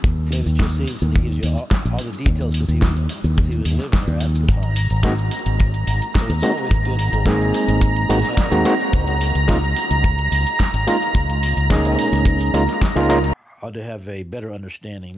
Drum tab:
HH |--o---o---o---o-|--o---o---o---o-|xxoxx-oxxxoxxxo-|xxoxx-oxxxoxxxo-|
SH |x-xxxxxxx-xxxxxx|xxxxxxxxxxxxxxxx|x-xxxxxxx-xxxxxx|x-xxxxxxx-xxxxxx|
SD |----o-------o---|----o------oo---|----o-------o---|----o------oo---|
BD |o---o---o---o---|o---o---o---o---|o---o---o---o---|o---o---o---o---|

HH |xxoxx-oxxxoxxxo-|xxoxxxoxxxoxxxox|
SH |x-xxxxxxx-xxxxxx|xxxxxxxxxxxxxxxx|
SD |----o-------o---|----o------oo---|
BD |o---o---o---o---|o---o---o---o---|